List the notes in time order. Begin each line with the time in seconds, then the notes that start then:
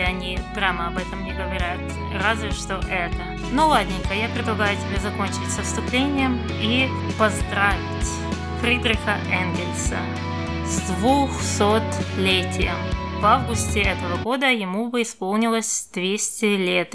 Already playing: D3 F#3 A3 B3 F#4
0.06 A1 G#4, kick
0.37 F#4, kick, closed hi-hat
0.67 F#4
0.98 E4, snare, closed hi-hat
1.28 D2 D4
1.59 E2 C#3 E3 G#3 C#4 E4 G#4, kick, closed hi-hat
1.89 E4
2.20 C#4, snare, closed hi-hat
2.50 G#1 G#4, kick
2.82 F#4, kick, closed hi-hat
3.12 F#4, kick
3.43 E4, snare
3.58 snare
3.73 C#4, snare
3.89 snare
4.03 F#2 D3 F#3 A3 B3 D4 F#4 D5, kick, crash
4.35 F#4, ride
4.64 A3 B3 D4 F#4 D5, snare, ride, tambourine
4.96 F#2 F#4, kick, ride
5.25 A3 B3 E4, ride
5.30 F#4 D5
5.57 E2 E4, ride
5.88 F#4, snare, ride, tambourine
6.18 E2 G#4, ride
6.47 F#2 C#3 E3 F#3 A3 C#4 E4 G#4 C#5, ride
6.79 E4, ride
7.09 E3 A3 C#4 G#4 C#5, snare, ride, tambourine
7.39 F#2 F#4, kick, ride
7.70 E3 A3 E4, kick, ride
7.75 G#4 C#5
8.01 E2 E4, kick, ride
8.32 F#4, snare, ride, tambourine
8.63 G#4, ride
8.93 F#2 D3 E3 A3 B3 D4 E4 F#4 D5, kick, ride
9.24 E4, ride
9.54 A3 B3 D4 F#4 D5, snare, ride, tambourine
9.85 F#2 F#4, kick, ride
10.15 A3 B3 E4, ride
10.20 F#4 D5
10.47 E2 E4, ride
10.78 F#4, snare, ride, tambourine
11.08 E2 G#4, ride
11.38 F#2 F#3 A3 C#4 D4 F#4 A4 C#5, ride
11.70 D4, ride
11.99 A3 C#4 D4 A4 C#5, snare, ride, tambourine
12.31 F#2 F#4, ride
12.60 A3 D4 E4, kick, ride
12.66 A4 C#5
12.92 E2 E4, kick, ride
13.23 F#4, high tom
13.38 mid tom
13.53 G#4, mid tom
13.69 floor tom
13.83 F#2 D3 F#3 A3 B3 D4 F#4 D5, kick, ride
14.15 F#4, ride